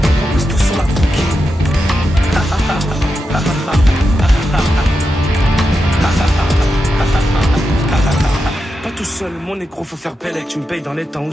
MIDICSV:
0, 0, Header, 1, 7, 480
1, 0, Start_track
1, 0, Tempo, 568182
1, 1468, Time_signature, 4, 2, 24, 8
1, 9134, End_track
2, 0, Start_track
2, 0, Title_t, "Distorted electric guitar"
2, 0, Program_c, 0, 30
2, 28, Note_on_c, 0, 50, 96
2, 36, Note_on_c, 0, 57, 97
2, 41, Note_on_c, 0, 62, 107
2, 260, Note_off_c, 0, 50, 0
2, 264, Note_off_c, 0, 57, 0
2, 267, Note_off_c, 0, 62, 0
2, 273, Note_on_c, 0, 43, 70
2, 276, Note_on_c, 0, 50, 76
2, 462, Note_off_c, 0, 43, 0
2, 464, Note_off_c, 0, 50, 0
2, 516, Note_on_c, 0, 55, 101
2, 519, Note_on_c, 0, 62, 115
2, 625, Note_off_c, 0, 55, 0
2, 626, Note_off_c, 0, 62, 0
2, 755, Note_on_c, 0, 43, 68
2, 763, Note_on_c, 0, 50, 77
2, 869, Note_off_c, 0, 43, 0
2, 875, Note_off_c, 0, 50, 0
2, 879, Note_on_c, 0, 43, 85
2, 887, Note_on_c, 0, 50, 116
2, 986, Note_off_c, 0, 43, 0
2, 990, Note_off_c, 0, 50, 0
2, 994, Note_on_c, 0, 48, 99
2, 997, Note_on_c, 0, 55, 109
2, 1104, Note_off_c, 0, 48, 0
2, 1105, Note_off_c, 0, 55, 0
2, 1118, Note_on_c, 0, 43, 68
2, 1118, Note_on_c, 0, 50, 75
2, 1227, Note_off_c, 0, 43, 0
2, 1233, Note_off_c, 0, 50, 0
2, 1356, Note_on_c, 0, 50, 69
2, 1357, Note_on_c, 0, 43, 64
2, 1455, Note_off_c, 0, 43, 0
2, 1465, Note_on_c, 0, 43, 90
2, 1466, Note_off_c, 0, 50, 0
2, 1476, Note_on_c, 0, 50, 100
2, 1580, Note_off_c, 0, 43, 0
2, 1585, Note_off_c, 0, 50, 0
2, 1595, Note_on_c, 0, 46, 83
2, 1605, Note_on_c, 0, 53, 95
2, 1705, Note_off_c, 0, 46, 0
2, 1710, Note_off_c, 0, 53, 0
2, 1710, Note_on_c, 0, 43, 65
2, 1714, Note_on_c, 0, 50, 67
2, 1823, Note_off_c, 0, 43, 0
2, 1827, Note_off_c, 0, 50, 0
2, 1833, Note_on_c, 0, 43, 98
2, 1837, Note_on_c, 0, 50, 108
2, 1941, Note_off_c, 0, 43, 0
2, 1946, Note_off_c, 0, 50, 0
2, 1951, Note_on_c, 0, 43, 67
2, 1956, Note_on_c, 0, 50, 72
2, 2059, Note_off_c, 0, 43, 0
2, 2072, Note_off_c, 0, 50, 0
2, 2187, Note_on_c, 0, 50, 89
2, 2194, Note_on_c, 0, 57, 104
2, 2300, Note_off_c, 0, 50, 0
2, 2304, Note_off_c, 0, 57, 0
2, 2313, Note_on_c, 0, 43, 64
2, 2317, Note_on_c, 0, 50, 75
2, 2503, Note_off_c, 0, 43, 0
2, 2505, Note_off_c, 0, 50, 0
2, 2549, Note_on_c, 0, 43, 84
2, 2555, Note_on_c, 0, 50, 100
2, 2661, Note_off_c, 0, 43, 0
2, 2665, Note_off_c, 0, 50, 0
2, 2790, Note_on_c, 0, 43, 71
2, 2797, Note_on_c, 0, 50, 77
2, 2900, Note_off_c, 0, 43, 0
2, 2905, Note_off_c, 0, 50, 0
2, 2910, Note_on_c, 0, 43, 68
2, 2915, Note_on_c, 0, 50, 76
2, 3020, Note_off_c, 0, 43, 0
2, 3032, Note_off_c, 0, 50, 0
2, 3140, Note_on_c, 0, 43, 60
2, 3145, Note_on_c, 0, 50, 79
2, 3261, Note_off_c, 0, 43, 0
2, 3264, Note_on_c, 0, 41, 88
2, 3267, Note_off_c, 0, 50, 0
2, 3274, Note_on_c, 0, 48, 100
2, 3378, Note_off_c, 0, 41, 0
2, 3381, Note_on_c, 0, 43, 67
2, 3384, Note_off_c, 0, 48, 0
2, 3388, Note_on_c, 0, 50, 71
2, 3576, Note_off_c, 0, 43, 0
2, 3580, Note_off_c, 0, 50, 0
2, 3619, Note_on_c, 0, 43, 98
2, 3628, Note_on_c, 0, 50, 112
2, 3736, Note_off_c, 0, 43, 0
2, 3738, Note_off_c, 0, 50, 0
2, 3746, Note_on_c, 0, 43, 69
2, 3748, Note_on_c, 0, 50, 79
2, 3852, Note_off_c, 0, 50, 0
2, 3862, Note_on_c, 0, 50, 82
2, 3865, Note_on_c, 0, 57, 100
2, 3867, Note_off_c, 0, 43, 0
2, 3875, Note_on_c, 0, 62, 102
2, 4086, Note_off_c, 0, 50, 0
2, 4091, Note_off_c, 0, 57, 0
2, 4094, Note_off_c, 0, 62, 0
2, 4097, Note_on_c, 0, 50, 92
2, 4101, Note_on_c, 0, 57, 107
2, 4104, Note_on_c, 0, 62, 105
2, 4448, Note_off_c, 0, 50, 0
2, 4454, Note_on_c, 0, 43, 80
2, 4457, Note_off_c, 0, 57, 0
2, 4458, Note_off_c, 0, 62, 0
2, 4458, Note_on_c, 0, 50, 97
2, 4569, Note_off_c, 0, 50, 0
2, 4573, Note_off_c, 0, 43, 0
2, 4580, Note_on_c, 0, 50, 92
2, 4587, Note_on_c, 0, 57, 92
2, 4591, Note_on_c, 0, 62, 93
2, 4816, Note_off_c, 0, 50, 0
2, 4819, Note_off_c, 0, 57, 0
2, 4819, Note_on_c, 0, 43, 99
2, 4822, Note_off_c, 0, 62, 0
2, 4826, Note_on_c, 0, 50, 105
2, 4922, Note_off_c, 0, 50, 0
2, 4925, Note_on_c, 0, 48, 88
2, 4935, Note_off_c, 0, 43, 0
2, 4935, Note_on_c, 0, 55, 93
2, 5045, Note_off_c, 0, 55, 0
2, 5048, Note_off_c, 0, 48, 0
2, 5048, Note_on_c, 0, 43, 86
2, 5053, Note_on_c, 0, 50, 91
2, 5055, Note_on_c, 0, 55, 102
2, 5275, Note_off_c, 0, 43, 0
2, 5285, Note_on_c, 0, 43, 99
2, 5292, Note_off_c, 0, 50, 0
2, 5293, Note_off_c, 0, 55, 0
2, 5305, Note_on_c, 0, 50, 105
2, 5318, Note_on_c, 0, 55, 105
2, 6918, Note_off_c, 0, 43, 0
2, 6921, Note_on_c, 0, 43, 97
2, 6937, Note_off_c, 0, 50, 0
2, 6941, Note_on_c, 0, 50, 99
2, 6950, Note_off_c, 0, 55, 0
2, 6954, Note_on_c, 0, 55, 108
2, 7145, Note_off_c, 0, 43, 0
2, 7155, Note_off_c, 0, 50, 0
2, 7161, Note_off_c, 0, 55, 0
2, 9134, End_track
3, 0, Start_track
3, 0, Title_t, "Fingered electric bass"
3, 0, Program_c, 1, 33
3, 21, Note_on_c, 1, 38, 95
3, 247, Note_off_c, 1, 38, 0
3, 260, Note_on_c, 1, 31, 82
3, 487, Note_off_c, 1, 31, 0
3, 507, Note_on_c, 1, 43, 96
3, 619, Note_off_c, 1, 43, 0
3, 739, Note_on_c, 1, 31, 78
3, 855, Note_off_c, 1, 31, 0
3, 870, Note_on_c, 1, 31, 96
3, 978, Note_off_c, 1, 31, 0
3, 983, Note_on_c, 1, 36, 94
3, 1097, Note_off_c, 1, 36, 0
3, 1114, Note_on_c, 1, 31, 83
3, 1223, Note_off_c, 1, 31, 0
3, 1356, Note_on_c, 1, 31, 88
3, 1464, Note_off_c, 1, 31, 0
3, 1472, Note_on_c, 1, 31, 97
3, 1582, Note_off_c, 1, 31, 0
3, 1599, Note_on_c, 1, 34, 94
3, 1706, Note_off_c, 1, 34, 0
3, 1722, Note_on_c, 1, 31, 79
3, 1825, Note_off_c, 1, 31, 0
3, 1830, Note_on_c, 1, 31, 96
3, 1941, Note_off_c, 1, 31, 0
3, 1964, Note_on_c, 1, 31, 87
3, 2068, Note_off_c, 1, 31, 0
3, 2190, Note_on_c, 1, 38, 95
3, 2301, Note_off_c, 1, 38, 0
3, 2314, Note_on_c, 1, 31, 83
3, 2535, Note_off_c, 1, 31, 0
3, 2552, Note_on_c, 1, 31, 97
3, 2662, Note_off_c, 1, 31, 0
3, 2788, Note_on_c, 1, 31, 84
3, 2900, Note_off_c, 1, 31, 0
3, 2914, Note_on_c, 1, 31, 83
3, 3023, Note_off_c, 1, 31, 0
3, 3145, Note_on_c, 1, 31, 88
3, 3258, Note_off_c, 1, 31, 0
3, 3264, Note_on_c, 1, 29, 103
3, 3378, Note_off_c, 1, 29, 0
3, 3388, Note_on_c, 1, 31, 83
3, 3611, Note_off_c, 1, 31, 0
3, 3622, Note_on_c, 1, 31, 92
3, 3731, Note_off_c, 1, 31, 0
3, 3736, Note_on_c, 1, 31, 78
3, 3843, Note_off_c, 1, 31, 0
3, 3848, Note_on_c, 1, 38, 92
3, 4080, Note_off_c, 1, 38, 0
3, 4105, Note_on_c, 1, 38, 94
3, 4441, Note_off_c, 1, 38, 0
3, 4459, Note_on_c, 1, 31, 97
3, 4574, Note_off_c, 1, 31, 0
3, 4589, Note_on_c, 1, 38, 92
3, 4811, Note_off_c, 1, 38, 0
3, 4828, Note_on_c, 1, 31, 91
3, 4939, Note_off_c, 1, 31, 0
3, 4943, Note_on_c, 1, 36, 101
3, 5054, Note_off_c, 1, 36, 0
3, 5059, Note_on_c, 1, 31, 101
3, 5285, Note_off_c, 1, 31, 0
3, 5306, Note_on_c, 1, 31, 95
3, 6845, Note_off_c, 1, 31, 0
3, 6930, Note_on_c, 1, 31, 97
3, 7134, Note_off_c, 1, 31, 0
3, 9134, End_track
4, 0, Start_track
4, 0, Title_t, "Muted distorted electric guitar strokes"
4, 637, Note_on_c, 9, 29, 63
4, 722, Note_off_c, 9, 29, 0
4, 1238, Note_on_c, 9, 29, 58
4, 1322, Note_off_c, 9, 29, 0
4, 2069, Note_on_c, 9, 29, 57
4, 2153, Note_off_c, 9, 29, 0
4, 2675, Note_on_c, 9, 29, 62
4, 2760, Note_off_c, 9, 29, 0
4, 3031, Note_on_c, 9, 29, 57
4, 3115, Note_off_c, 9, 29, 0
4, 9134, End_track
5, 0, Start_track
5, 0, Title_t, "Muted fingered electric bass strokes"
5, 626, Note_on_c, 9, 29, 42
5, 710, Note_off_c, 9, 29, 0
5, 1240, Note_on_c, 9, 29, 45
5, 1324, Note_off_c, 9, 29, 0
5, 2084, Note_on_c, 9, 29, 40
5, 2168, Note_off_c, 9, 29, 0
5, 2672, Note_on_c, 9, 29, 44
5, 2757, Note_off_c, 9, 29, 0
5, 3032, Note_on_c, 9, 29, 44
5, 3117, Note_off_c, 9, 29, 0
5, 9134, End_track
6, 0, Start_track
6, 0, Title_t, "Muted overdriven electric guitar strokes"
6, 627, Note_on_c, 9, 29, 58
6, 712, Note_off_c, 9, 29, 0
6, 1230, Note_on_c, 9, 29, 63
6, 1314, Note_off_c, 9, 29, 0
6, 2075, Note_on_c, 9, 29, 61
6, 2160, Note_off_c, 9, 29, 0
6, 2666, Note_on_c, 9, 29, 61
6, 2750, Note_off_c, 9, 29, 0
6, 3033, Note_on_c, 9, 29, 60
6, 3117, Note_off_c, 9, 29, 0
6, 9134, End_track
7, 0, Start_track
7, 0, Title_t, "Drums"
7, 19, Note_on_c, 9, 46, 81
7, 29, Note_on_c, 9, 38, 117
7, 104, Note_off_c, 9, 46, 0
7, 114, Note_off_c, 9, 38, 0
7, 266, Note_on_c, 9, 46, 59
7, 351, Note_off_c, 9, 46, 0
7, 510, Note_on_c, 9, 36, 109
7, 513, Note_on_c, 9, 46, 82
7, 595, Note_off_c, 9, 36, 0
7, 597, Note_off_c, 9, 46, 0
7, 755, Note_on_c, 9, 46, 64
7, 840, Note_off_c, 9, 46, 0
7, 873, Note_on_c, 9, 36, 102
7, 957, Note_off_c, 9, 36, 0
7, 990, Note_on_c, 9, 46, 89
7, 1000, Note_on_c, 9, 38, 118
7, 1074, Note_off_c, 9, 46, 0
7, 1084, Note_off_c, 9, 38, 0
7, 1234, Note_on_c, 9, 46, 65
7, 1318, Note_off_c, 9, 46, 0
7, 1473, Note_on_c, 9, 36, 105
7, 1473, Note_on_c, 9, 49, 102
7, 1558, Note_off_c, 9, 36, 0
7, 1558, Note_off_c, 9, 49, 0
7, 1712, Note_on_c, 9, 46, 64
7, 1797, Note_off_c, 9, 46, 0
7, 1834, Note_on_c, 9, 36, 105
7, 1918, Note_off_c, 9, 36, 0
7, 1955, Note_on_c, 9, 46, 88
7, 1965, Note_on_c, 9, 38, 109
7, 2040, Note_off_c, 9, 46, 0
7, 2050, Note_off_c, 9, 38, 0
7, 2192, Note_on_c, 9, 36, 106
7, 2192, Note_on_c, 9, 46, 64
7, 2277, Note_off_c, 9, 36, 0
7, 2277, Note_off_c, 9, 46, 0
7, 2434, Note_on_c, 9, 46, 89
7, 2518, Note_off_c, 9, 46, 0
7, 2553, Note_on_c, 9, 36, 109
7, 2637, Note_off_c, 9, 36, 0
7, 2672, Note_on_c, 9, 46, 70
7, 2757, Note_off_c, 9, 46, 0
7, 2913, Note_on_c, 9, 46, 96
7, 2923, Note_on_c, 9, 38, 117
7, 2998, Note_off_c, 9, 46, 0
7, 3008, Note_off_c, 9, 38, 0
7, 3149, Note_on_c, 9, 46, 68
7, 3234, Note_off_c, 9, 46, 0
7, 3268, Note_on_c, 9, 36, 110
7, 3353, Note_off_c, 9, 36, 0
7, 3387, Note_on_c, 9, 36, 91
7, 3387, Note_on_c, 9, 46, 84
7, 3471, Note_off_c, 9, 46, 0
7, 3472, Note_off_c, 9, 36, 0
7, 3628, Note_on_c, 9, 36, 107
7, 3629, Note_on_c, 9, 46, 59
7, 3712, Note_off_c, 9, 36, 0
7, 3714, Note_off_c, 9, 46, 0
7, 3864, Note_on_c, 9, 46, 79
7, 3874, Note_on_c, 9, 38, 115
7, 3948, Note_off_c, 9, 46, 0
7, 3958, Note_off_c, 9, 38, 0
7, 4106, Note_on_c, 9, 46, 61
7, 4107, Note_on_c, 9, 36, 106
7, 4191, Note_off_c, 9, 36, 0
7, 4191, Note_off_c, 9, 46, 0
7, 4237, Note_on_c, 9, 38, 34
7, 4321, Note_off_c, 9, 38, 0
7, 4346, Note_on_c, 9, 48, 69
7, 4431, Note_off_c, 9, 48, 0
7, 4581, Note_on_c, 9, 47, 77
7, 4665, Note_off_c, 9, 47, 0
7, 4711, Note_on_c, 9, 38, 66
7, 4796, Note_off_c, 9, 38, 0
7, 4837, Note_on_c, 9, 38, 95
7, 4921, Note_off_c, 9, 38, 0
7, 5076, Note_on_c, 9, 38, 105
7, 5161, Note_off_c, 9, 38, 0
7, 5202, Note_on_c, 9, 38, 98
7, 5286, Note_off_c, 9, 38, 0
7, 5307, Note_on_c, 9, 36, 108
7, 5308, Note_on_c, 9, 49, 87
7, 5391, Note_off_c, 9, 36, 0
7, 5393, Note_off_c, 9, 49, 0
7, 5545, Note_on_c, 9, 36, 63
7, 5546, Note_on_c, 9, 49, 45
7, 5630, Note_off_c, 9, 36, 0
7, 5630, Note_off_c, 9, 49, 0
7, 5663, Note_on_c, 9, 57, 48
7, 5747, Note_off_c, 9, 57, 0
7, 5784, Note_on_c, 9, 36, 67
7, 5786, Note_on_c, 9, 49, 49
7, 5869, Note_off_c, 9, 36, 0
7, 5871, Note_off_c, 9, 49, 0
7, 5904, Note_on_c, 9, 57, 49
7, 5989, Note_off_c, 9, 57, 0
7, 6021, Note_on_c, 9, 49, 50
7, 6023, Note_on_c, 9, 36, 65
7, 6106, Note_off_c, 9, 49, 0
7, 6107, Note_off_c, 9, 36, 0
7, 6144, Note_on_c, 9, 57, 50
7, 6229, Note_off_c, 9, 57, 0
7, 6262, Note_on_c, 9, 49, 52
7, 6263, Note_on_c, 9, 36, 67
7, 6346, Note_off_c, 9, 49, 0
7, 6347, Note_off_c, 9, 36, 0
7, 6392, Note_on_c, 9, 38, 94
7, 6476, Note_off_c, 9, 38, 0
7, 6502, Note_on_c, 9, 48, 95
7, 6587, Note_off_c, 9, 48, 0
7, 6621, Note_on_c, 9, 47, 91
7, 6706, Note_off_c, 9, 47, 0
7, 6737, Note_on_c, 9, 45, 108
7, 6821, Note_off_c, 9, 45, 0
7, 6857, Note_on_c, 9, 43, 120
7, 6928, Note_on_c, 9, 49, 115
7, 6932, Note_on_c, 9, 36, 127
7, 6938, Note_on_c, 9, 38, 111
7, 6941, Note_off_c, 9, 43, 0
7, 7012, Note_off_c, 9, 49, 0
7, 7017, Note_off_c, 9, 36, 0
7, 7022, Note_off_c, 9, 38, 0
7, 9134, End_track
0, 0, End_of_file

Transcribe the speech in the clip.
on baisse tout sur la cookie. Pas tout seul, mon négro, faut faire belle Tu me payes dans les temps où